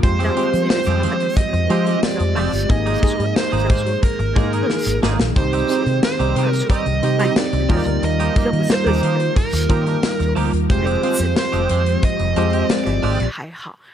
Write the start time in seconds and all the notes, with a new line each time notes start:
0.03 F2 F3 G#3 C4 F4 G4 C5, muted clean electric guitar stroke, kick, closed hi-hat
0.19 F3 G#3 C4 G4, closed hi-hat
0.36 F3 G#3 C4 F4 G4 C5, closed hi-hat
0.53 F3, muted clean electric guitar stroke, closed hi-hat
0.70 C5, muted clean electric guitar stroke, snare, tambourine
0.86 F2 F3 G#3 C4 G4, closed hi-hat
1.03 F3 G#3 C4 G4, closed hi-hat
1.20 muted clean electric guitar stroke, closed hi-hat
1.37 D#5, muted clean electric guitar stroke, kick, closed hi-hat
1.53 F2, muted clean electric guitar stroke, closed hi-hat
1.69 F3 G#3 C4 F4 G4 C5, closed hi-hat
1.86 F3 G#3 C4 G4, closed hi-hat
2.03 D5, muted clean electric guitar stroke, snare, tambourine
2.20 F2, muted clean electric guitar stroke, closed hi-hat
2.36 F1 F3 G#3 C4 G4, open hi-hat
2.53 G1, muted clean electric guitar stroke, closed hi-hat
2.69 G#1 D#3 A#3 D#4 G#4 D#5, muted clean electric guitar stroke, kick, closed hi-hat
2.86 G#3 A#3 D#4 G#4, closed hi-hat
3.02 G#3 A#3 D#4 G#4, kick, closed hi-hat
3.19 G#2, muted clean electric guitar stroke, closed hi-hat
3.36 C5, muted clean electric guitar stroke, snare, tambourine
3.52 G#1 G#3 A#3 D#4 G#4, closed hi-hat
3.69 G#2 G#3 A#3 D#4 G#4, kick, closed hi-hat
3.86 muted clean electric guitar stroke, closed hi-hat
4.02 A#4, muted clean electric guitar stroke, kick, closed hi-hat
4.19 G#1, muted clean electric guitar stroke, closed hi-hat
4.36 G#2 G#3 A#3 D#4 G#4, kick, closed hi-hat
4.53 G#3 A#3 D#4 G#4, closed hi-hat
4.70 muted clean electric guitar stroke, snare
4.86 G#1, muted clean electric guitar stroke
5.03 G#1 G#3 A#3 D#4 G#4, snare
5.20 A#1, muted clean electric guitar stroke, snare
5.36 C2 G3 C4 D#4 G4 C5, muted clean electric guitar stroke, kick, closed hi-hat
5.53 G3 C4 D#4 G4, closed hi-hat
5.69 G3 C4 D#4 G4, closed hi-hat
5.86 C3, muted clean electric guitar stroke, closed hi-hat
6.03 C5, muted clean electric guitar stroke, snare, tambourine
6.19 C2 G3 C4 D#4 G4, closed hi-hat
6.36 C3 G3 C4 D#4 G4, closed hi-hat
6.51 A#4, muted clean electric guitar stroke, closed hi-hat
6.70 G3 C4 D#4 G4 D#5, kick, closed hi-hat
6.86 C2, muted clean electric guitar stroke, closed hi-hat
7.03 C3 C4 D#4 G4, muted clean electric guitar stroke, closed hi-hat
7.19 G3 C4 D#4 G4, closed hi-hat
7.36 D5, muted clean electric guitar stroke, snare, tambourine
7.53 C2, muted clean electric guitar stroke, closed hi-hat
7.69 D#2 D#3 F3 G3 A#3 D#4 F4 G4 G#4, kick, open hi-hat
7.77 A#4
7.86 D2, muted clean electric guitar stroke, closed hi-hat
8.03 D#2 D#5, muted clean electric guitar stroke, closed hi-hat
8.20 F3 A#3 D#4 G4, closed hi-hat
8.36 F3 G3 A#3 D#4 F4 G4 A#4, kick, closed hi-hat
8.53 D#3, muted clean electric guitar stroke, closed hi-hat
8.70 C5, muted clean electric guitar stroke, snare, tambourine
8.86 D#2 F3 A#3 D#4 G4, closed hi-hat
9.03 D#3 F3 A#3 D#4 G4, closed hi-hat
9.20 muted clean electric guitar stroke, closed hi-hat
9.36 A#4, muted clean electric guitar stroke, kick, closed hi-hat
9.53 D#2, muted clean electric guitar stroke, closed hi-hat
9.69 D#3 F3 G3 A#3 D#4 F4 G4 A#4, kick, closed hi-hat
9.86 F3 A#3 D#4 G4, closed hi-hat
10.03 muted clean electric guitar stroke, snare, tambourine
10.20 D#2, muted clean electric guitar stroke, closed hi-hat
10.36 D2 F3 A#3 D#4 G4, open hi-hat
10.53 D#2, muted clean electric guitar stroke, closed hi-hat
10.69 F1 F3 G#3 C4 F4 G4 C5, muted clean electric guitar stroke, kick, closed hi-hat
10.86 F3 G#3 C4 G4, closed hi-hat
11.03 F3 G#3 C4 F4 G4 C5, closed hi-hat
11.19 F2, muted clean electric guitar stroke, closed hi-hat
11.36 C5, muted clean electric guitar stroke, snare, tambourine
11.52 F1 F3 G#3 C4 G4, closed hi-hat
11.69 F2 F3 G#3 C4 G4, closed hi-hat
11.86 muted clean electric guitar stroke, closed hi-hat
12.03 D#5, muted clean electric guitar stroke, kick, closed hi-hat
12.19 F1, muted clean electric guitar stroke, closed hi-hat
12.36 F2 F3 G#3 C4 F4 G4 C5, closed hi-hat
12.53 F3 G#3 C4 G4, closed hi-hat
12.69 D5, muted clean electric guitar stroke, snare, tambourine
12.86 G1, muted clean electric guitar stroke, closed hi-hat
13.03 G#1 F3 G#3 C4 G4, open hi-hat
13.20 A#1, muted clean electric guitar stroke, closed hi-hat